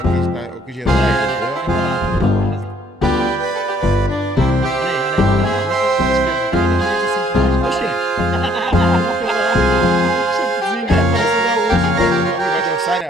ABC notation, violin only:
X:1
M:4/4
L:1/16
Q:1/4=111
K:Fm
V:1 name="Violin"
z6 A3 G F =E F3 z | z6 G3 =B =A G B2 =D2 | =E2 G4 G2 A2 c4 E2 | F2 A4 F2 F6 z2 |
F4 A8- A2 G2 | A2 B4 G A B G F G3 z2 |]